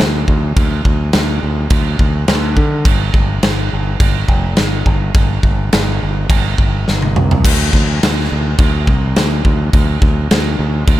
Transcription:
0.01 D2
0.28 D2, kick
0.56 D2, kick, crash
0.85 D2, kick
1.13 D2, snare, crash
1.43 D2
1.70 D2, kick, crash
1.99 D2, kick
2.28 D2, snare, crash
2.57 D3, kick
2.85 G1, kick, crash
3.14 G1, kick
3.43 G1, snare, crash
3.73 G1
4.00 G1, kick, crash
4.28 F1, kick
4.57 G1, snare, crash
4.86 G1, kick
5.14 G1, kick, crash
5.43 G1, kick
5.73 G1, snare, crash
6.03 G1
6.30 G1, kick, crash
6.58 G1, kick
6.88 G1, snare
7.02 high tom
7.16 C2, mid tom
7.31 floor tom
7.45 D2, kick, crash
7.73 D2, kick
8.03 D2, snare, crash
8.32 D2
8.58 D2, kick, crash
8.87 C2, kick
9.16 D2, snare, crash
9.45 D2, kick
9.73 D2, kick, crash
10.02 D2, kick
10.31 D2, snare, crash
10.59 D2
10.87 D2, kick, crash

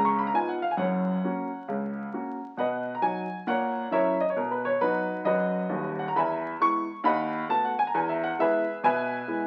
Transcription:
Already playing: C#2 C#3
0.05 C#6
0.19 B5
0.27 A#5
0.34 B3 D#4 F4 G#5
0.49 F#5
0.62 F5
0.71 G#5
0.77 F#1 F#2 C#5 F#5
1.24 A#3 C#4 F#4
1.68 C#2 C#3
2.13 A#3 C#4 F#4
2.57 B2 B4 D#5 F#5
2.95 A#5
3.01 F#3 D#4 F#4 G#5
3.47 A#2 A#4 C#5 F#5
3.91 F#3 C#4 E4 A#4 C#5 E5
4.21 D#5
4.30 C#5
4.36 B2 A#4
4.51 B4
4.65 C#5
4.81 F#3 B3 D#4 F#4 B4
5.24 F#2 F#4 B4 D#5
5.69 D#1 D#2
5.99 F#5
6.08 A#5
6.16 E2 E5 G#5 B5
6.60 G#3 B3 E4 C#6
7.04 D#2 D#5 F#5 B5
7.49 A3 B3 F#4 A5
7.65 F#5
7.79 G#5
7.87 A#5
7.94 E2 G#5
8.09 E5
8.24 F#5
8.39 G#3 B3 E4 G#4 B4 E5
8.83 B2 B4 E5 G#5
9.28 G#3 B3 E4

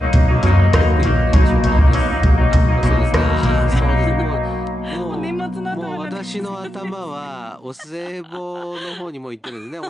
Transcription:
0.00 F#3 A#3 D#4
0.13 B2, kick, closed hi-hat
0.28 F#3 A#3 D#4
0.43 F#2 B2 F#3 A#3 D#4, closed hi-hat
0.57 F#3 A#3 D#4
0.73 D#2 B2 F#3 A#3 D#4, cross-stick, closed hi-hat
1.03 A#1 F#3 A#3 D#4, closed hi-hat
1.33 B1 B2 F#3 A#3 D#4, kick, closed hi-hat
1.63 B1 B2 F#3 A#3 D#4, closed hi-hat
1.78 F#3 A#3 D#4, kick
1.93 B2 F#3 A#3 D#4, closed hi-hat
2.08 F#3 A#3 D#4
2.23 B1, kick, closed hi-hat
2.38 F#3 A#3 D#4
2.53 B2, kick, closed hi-hat
2.69 F#3 A#3 D#4
2.83 B1 B2 F#3 A#3 D#4, closed hi-hat
2.98 F#3 A#3 D#4
3.13 D#2 B2 F#3 A#3 D#4, cross-stick, closed hi-hat
3.43 B1 B2 F#3 A#3 D#4, closed hi-hat
3.68 B2
3.73 B1 F#3
3.82 A#3
3.88 D#4

